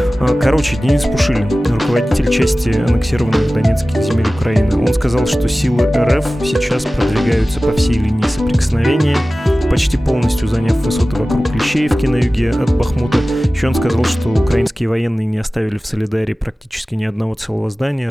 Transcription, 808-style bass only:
Already playing: B1
0.43 B1
1.20 G1
1.65 G1
2.11 F#1
2.42 B1
2.88 D2
3.65 E2
4.10 E2
4.56 D2
4.87 B1
5.33 B1
6.09 G1
6.55 G1
7.01 F#1
7.32 B1
7.78 D2
8.54 E2
9.00 E2
9.46 D2
9.77 B1
10.23 B1
10.99 G1
11.45 G1
11.91 F#1
12.21 B1
12.67 D2
13.44 E2
13.90 E2
14.36 D2

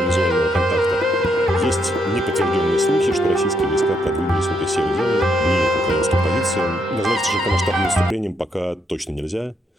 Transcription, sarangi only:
0.08 C5
0.30 A#4
0.54 C5
0.78 A#4
1.02 C5
1.25 A#4
1.48 G4
1.55 A#4
1.63 G4
2.35 A#4
2.42 G4
3.13 F4
3.37 G4
3.59 G4
4.31 G4
4.99 A#4
5.21 C5
5.90 A#4
6.13 C5
7.05 C6
7.16 A#5
7.28 C6
7.38 A#5
7.49 C6
7.61 A#5
7.72 G5
7.84 F5
7.96 D#5
8.07 F5

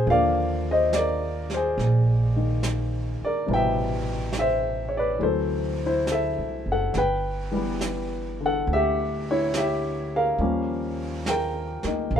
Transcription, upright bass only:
0.07 D#2
1.78 A#1
3.21 muted upright bass stroke
3.48 A1
5.21 D2
6.38 C2
6.66 F#1
6.95 G1
8.67 D2
10.38 D#2
11.84 D2
12.11 A#1

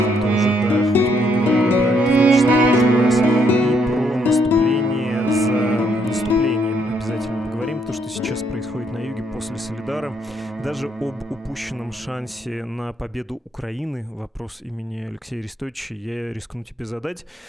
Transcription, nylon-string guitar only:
Already playing: F#4
0.70 D#4
0.95 F#4
1.46 D#4
1.71 F#4
2.48 D#4
2.73 F#4
3.23 D#4
3.49 F#4
4.25 D#4
4.51 E4
5.28 D#4
5.78 E4
6.04 D#4
6.30 E4
7.09 D#4
7.62 E4
7.88 D#4
8.15 A3 C#4
8.23 E4
8.27 A4

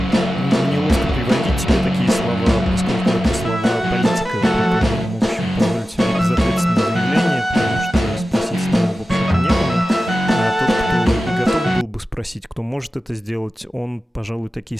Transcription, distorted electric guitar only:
Already playing: F#2 C#3 F#3
0.11 F#2 C#3 F#3
0.49 F#2 C#3 F#3
0.68 F#3
0.72 C#3
0.89 F#2 C#3 F#3
1.09 C#3 F#3
1.28 F#2 C#3
1.32 F#3
1.67 F#2 C#3
1.71 F#3
2.08 F#2 C#3 F#3
2.27 C#3 F#3
2.45 F#2 C#3
2.49 F#3
2.63 F#3
2.67 C#3
2.85 F#2 C#3 F#3
3.24 F#2 C#3 F#3
3.84 F#2 C#3 F#3
4.42 F#2 C#3 F#3
4.82 F#2 C#3 F#3
5.39 F#2 C#3 F#3
5.98 F#2 C#3 F#3
6.37 F#2 C#3 F#3
6.95 F#2 C#3 F#3
7.53 F#2 C#3 F#3
7.94 F#2 C#3 F#3
8.53 F#2 C#3 F#3
9.10 F#2 C#3 F#3
9.49 F#2 C#3 F#3
10.07 F#2 C#3 F#3
10.68 F#2 C#3 F#3
11.05 F#2 C#3 F#3
11.66 F#2 C#3 F#3

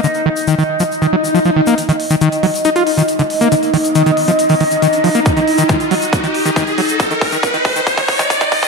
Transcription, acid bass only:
0.04 D3
0.26 D#3
0.48 D#3
0.58 D#3
0.80 F3
1.02 D#3
1.13 F#3
1.34 F3
1.45 F3
1.56 D#3
1.67 A#3
1.89 D#3
2.11 D#3
2.21 D#3
2.43 F#3
2.65 D#4
2.76 F4
2.98 D#3
3.19 D3
3.41 A#3
3.52 D3
3.74 D#3
3.95 D#3
4.06 D#3
4.28 F3
4.50 D#3
4.61 D#3
4.82 D#3
5.04 F3
5.15 A#3
5.37 D#3
5.58 D#3
5.69 D#3
5.91 F#3
6.24 D#3
6.45 D#3
6.56 D#3
6.78 F#3
7.11 D#3
7.32 D#3
7.54 D#3
7.76 D#3
7.98 D#3
8.19 D#3
8.41 D#3
8.63 D#3

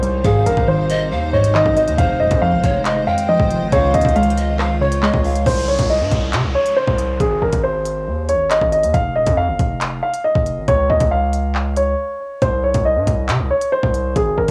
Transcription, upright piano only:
Already playing: C5
0.24 G#4
0.46 A#4
0.68 C5
1.33 C#5
1.55 D#5
1.77 D#5
1.98 F5
2.20 D#5
2.42 F5
3.07 F5
3.29 D#5
3.72 C#5
3.94 D#5
4.16 F5
4.81 C#5
5.46 C5
5.68 C#5
5.90 D#5
6.55 C#5
6.77 C5
7.20 G#4
7.42 A#4
7.64 C5
8.29 C#5
8.51 D#5
8.72 D#5
8.94 F5
9.16 D#5
9.37 F5
10.03 F5
10.24 D#5
10.68 C#5
10.90 D#5
11.11 F5
11.77 C#5
12.42 C5
12.64 C#5
12.85 D#5
13.50 C#5
13.72 C5
14.16 G#4
14.37 A#4

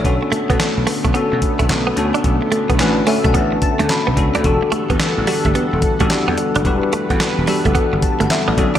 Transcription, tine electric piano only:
Already playing: C#5
0.05 C#4 D4 F#4 A4
1.14 C#4 D4 F#4 A4
1.97 C#4 D4 F#4 A4
2.80 C#4 D4 F#4 B4
3.07 C#4 D4 F#4 A4 E5
3.25 F#5
3.35 A5
3.62 A5
3.90 B5
4.17 C#4 D4 F#4 A4
4.44 D4 F#4 G4 A4
5.27 D4 F#4 G4 A4
6.00 D4 F#4 G4 A4
6.65 D4 F#4 G4 B4
7.47 D4 F#4 G4 A4
8.03 A5
8.21 F#5
8.30 E5
8.48 D5
8.57 C#4 D4 F#4 A4

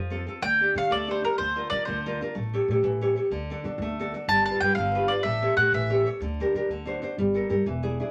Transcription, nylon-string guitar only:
Already playing: F3
0.10 C4 F4 A4
0.26 C4 F4 A4
0.42 D3
0.60 D4 G4 A4
0.75 D4 G4 A4
0.91 A3
1.07 D4 G4 A4
1.24 D4 G4 A4
1.40 D3
1.55 D4 F4 A#4
1.71 D4 F4 A#4
1.87 D3
2.06 D4 F4 A#4
2.21 D4 F4 A#4
2.35 A3
2.54 G4 A4 C#5
2.71 G4 A4 C#5
2.84 E3
3.01 G4 A4 C#5
3.16 G4 A4 C#5
3.31 D3
3.50 D4 F#4 A4
3.65 D4 F#4 A4
3.82 A3
3.99 D4 F#4 A4
4.14 D4 F#4 A4
4.30 G3
4.49 F4 G4 B4
4.63 F4 G4 B4
4.78 D3
4.94 F4 G4 B4
5.09 F4 G4 B4
5.25 A3
5.42 G4 A4 C#5
5.58 G4 A4 C#5
5.74 E3
5.90 G4 A4 C#5
6.06 G4 A4 C#5
6.22 D3
6.40 D4 G4 A#4
6.55 D4 G4 A#4
6.71 D3
6.85 D4 F#4 C5
7.02 D4 F#4 C5
7.18 G3
7.34 G4 A4 A#4
7.50 G4 A4 A#4
7.66 E3
7.83 D4 E4 G#4
8.00 D4 E4 G#4

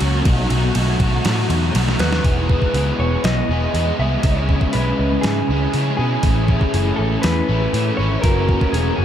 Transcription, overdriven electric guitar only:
0.02 F#3 A#3 C#4 F#4
0.26 B2 F#3 A3 D#4 F#4
0.51 A3 D#4 F#4
0.77 F#3 A3 D#4 F#4
1.02 A3 D#4 F#4
1.25 B2 F#3 A3 D#4 F#4
1.51 A3 D#4 F#4
1.75 F#3 A3 D#4 F#4
2.01 A3 D#4 F#4
2.24 E3 G#3 B3 E4 G#4
2.50 B3 E4 G#4
2.74 G#3 B3 E4 G#4
3.50 B3 E4 G#4
3.75 G#3 B3 E4 G#4
3.99 B3 E4 G#4
4.24 C#3 G#3 C#4 E4
4.49 G#3 C#4 E4
4.75 C#3 G#3 C#4 E4
5.50 G#3 C#4 E4
5.74 C#3 G#3 C#4 E4
5.98 G#3 C#4 E4
6.24 A2 E3 A3 C#4 E4
6.49 A3 C#4 E4
6.74 E3 A3 C#4 E4
7.49 A3 C#4 E4
7.73 E3 A3 C#4 E4
7.99 A3 C#4 E4
8.24 F#3 A#3 C#4 F#4
8.49 A#3 C#4 F#4
8.74 F#3 A#3 C#4 F#4

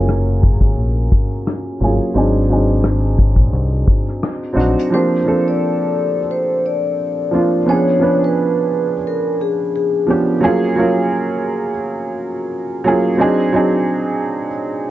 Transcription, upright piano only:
Already playing: F#3 A#3 C#4 F4 G#4 A#4
1.80 F#3 A#3 C#4 F4 G#4
2.14 F#3 C4 D4 D#4 G#4
2.49 F#3 C4 D4 D#4 G#4
4.53 F#3 C4 D4 D#4 F#4
4.90 F3 A#3 C4 D4 G4
5.25 F3 A#3 C4 D4 A4
7.31 F3 A#3 C4 D4 F4
7.66 F3 B3 C#4 D4
7.70 G#4
7.99 F3 B3 C#4 D4 B4
10.07 F3 B3 C#4 D4 G4
10.40 F#3 A#3 C#4 F4 G#4
10.76 F#3 A#3 C#4 F4 A#4
12.84 F#3 A#3 C#4 F4 G#4
13.17 F#3 C4 D4 D#4
13.21 G#4
13.52 F#3 C4 D4 D#4 G#4

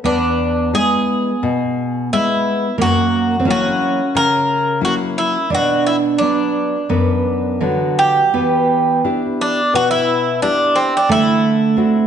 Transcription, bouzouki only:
0.05 D4
0.75 G#4
2.13 E4
2.82 F#4
3.50 F#4
4.17 A#4
4.85 F#4
5.18 E4
5.55 F#4
5.87 E4
6.18 D4
7.99 G4
9.41 D4
9.75 F#4
9.91 E4
10.42 D4
10.76 C4
10.97 D4
11.12 E4

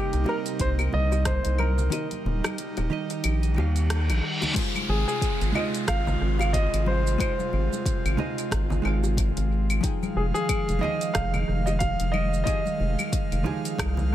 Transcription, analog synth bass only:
0.13 C2
0.60 C2
0.93 C2
1.45 C2
2.25 D#1
2.78 D#1
3.24 A#1
3.57 D#2
4.09 A#1
4.89 G#1
5.41 G#1
5.88 G#1
6.21 G#1
6.73 G#1
7.53 G#1
8.05 G#1
8.52 G#1
8.85 G#1
9.37 G#1
10.16 F1
10.69 F1
11.15 F1
11.48 F1
12.00 F1
12.80 F1
13.32 F1
13.79 C2

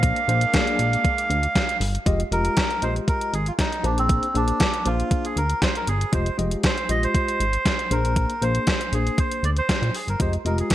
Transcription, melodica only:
Already playing: F5
2.32 A#4
2.83 C5
3.09 A#4
3.34 G#4
3.48 F4
3.60 D#4
3.85 D4
3.99 C4
4.36 D4
4.87 F4
5.25 G#4
5.37 A#4
5.63 C5
5.76 A#4
5.88 G#4
6.14 C5
6.65 C5
6.91 D#5
7.04 C5
7.92 A#4
8.43 C5
8.94 G#4
9.19 C5
9.45 D5
9.58 C5
9.95 G#4
10.09 A#4
10.21 C5
10.46 A#4
10.60 G#4

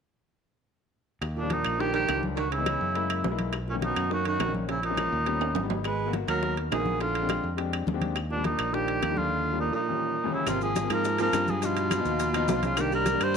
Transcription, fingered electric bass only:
1.21 D#2
1.65 A#1
2.09 C#2
2.81 F#2
3.24 B1
3.96 F#2
4.40 A#1
5.12 D#2
5.55 G#1
6.28 D#2
6.71 A#1
7.44 F2
7.87 D#2
8.59 A#1
9.02 D#2
10.47 G#1
10.90 G#2
11.33 G2
12.05 D#2
12.48 C2
13.20 G2

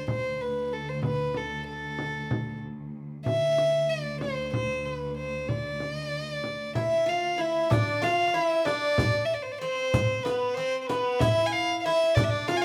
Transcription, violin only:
0.10 C5
0.41 B4
0.73 A4
0.89 C5
1.05 B4
1.37 A4
1.68 A4
3.26 E5
3.90 D5
4.22 C5
4.54 C5
4.85 B4
5.18 C5
5.49 D5
5.94 D#5
6.06 D5
6.20 D#5
6.32 D5
6.77 E5
7.09 F5
7.41 E5
7.73 D5
8.03 F5
8.35 E5
8.66 D5
9.25 E5
9.34 D5
9.42 C5
9.52 D5
9.59 C5
10.23 B4
10.54 C5
10.82 C5
10.87 B4
11.19 E5
11.46 G#5
11.52 F5
11.80 F5
11.85 E5
12.15 D5
12.24 E5
12.30 D5
12.48 F5
12.57 G#5
12.61 F5

